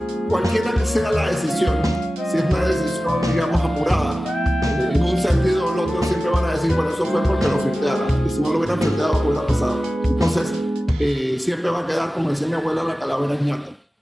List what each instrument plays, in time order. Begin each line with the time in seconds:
Already playing: tenor saxophone F3, vibraphone G#3 A#3 C#4 F4, flugelhorn G#4
0.08 closed hi-hat
0.29 double bass F2, tenor saxophone F#3, flugelhorn A#4, closed hi-hat
0.42 double bass F2, snare
0.63 closed hi-hat
0.76 tenor saxophone A#3, flugelhorn C#5, kick, closed hi-hat
0.98 double bass D#2, closed hi-hat
1.12 double bass D#2, closed hi-hat
1.33 closed hi-hat
1.46 vibraphone F3 G#3 C#4 F4, tenor saxophone C#4, flugelhorn F5, closed hi-hat
1.53 vibraphone F#3
1.67 double bass D#2, kick, closed hi-hat
1.81 double bass D#2, snare
2.02 closed hi-hat
2.16 tenor saxophone C4, flugelhorn D#5, closed hi-hat
2.37 closed hi-hat
2.51 double bass D2, vibraphone F3 A3 D4 D#4, tenor saxophone A3, flugelhorn C5, kick, closed hi-hat
2.59 vibraphone E4
2.71 closed hi-hat
2.87 closed hi-hat
3.07 double bass C2, tenor saxophone B3, flugelhorn D5, closed hi-hat
3.22 double bass C2, snare
3.41 closed hi-hat
3.49 tenor saxophone E4, flugelhorn G5
3.55 tenor saxophone D4, flugelhorn F5, kick, closed hi-hat
3.76 closed hi-hat
3.89 double bass G1, vibraphone F3 A3 B3 E4, kick, closed hi-hat
4.11 closed hi-hat
4.25 vibraphone F3 A3 B3 E4, tenor saxophone E4, flugelhorn G5, closed hi-hat
4.46 double bass C#2, kick, closed hi-hat
4.60 double bass C#2, snare
4.80 closed hi-hat
4.89 tenor saxophone C#4, flugelhorn E5
4.94 tenor saxophone D4, flugelhorn F5, kick, closed hi-hat
5.16 closed hi-hat
5.30 double bass C2, tenor saxophone E3, vibraphone A3 D4 E4, flugelhorn G4, kick, closed hi-hat
5.51 closed hi-hat
5.66 closed hi-hat
5.85 double bass D2, tenor saxophone F#3, flugelhorn A4, closed hi-hat
5.99 double bass D2, snare
6.20 closed hi-hat
6.34 tenor saxophone A3, flugelhorn C5, kick, closed hi-hat
6.55 tenor saxophone F#3, flugelhorn A4, closed hi-hat
6.69 double bass E2, tenor saxophone G3, flugelhorn B4, closed hi-hat
6.90 closed hi-hat
7.04 vibraphone G3 A3 D4 F#4, tenor saxophone A3, flugelhorn C5, closed hi-hat
7.25 double bass F#1, kick, closed hi-hat
7.39 double bass F#1, snare
7.59 closed hi-hat
7.73 tenor saxophone F3, flugelhorn G#4, closed hi-hat
7.95 closed hi-hat
8.09 double bass F1, vibraphone G#3 B3 D#4 F4, kick, closed hi-hat
8.29 closed hi-hat
8.45 closed hi-hat
8.65 double bass G#1, closed hi-hat
8.78 double bass G#1, tenor saxophone F3, flugelhorn G#4, snare
9.00 closed hi-hat
9.13 kick, closed hi-hat
9.34 tenor saxophone B3, flugelhorn C#5, closed hi-hat
9.48 double bass A#1, tenor saxophone G#3, vibraphone G#3 B3 D4 F4, flugelhorn B4, kick, closed hi-hat
9.70 closed hi-hat
9.83 vibraphone G#3 B3 D4 G#4, closed hi-hat
10.04 double bass E2, kick, closed hi-hat
10.19 double bass E2, snare
10.39 closed hi-hat
10.54 closed hi-hat
10.75 closed hi-hat
10.89 double bass D#2, kick, crash
11.09 closed hi-hat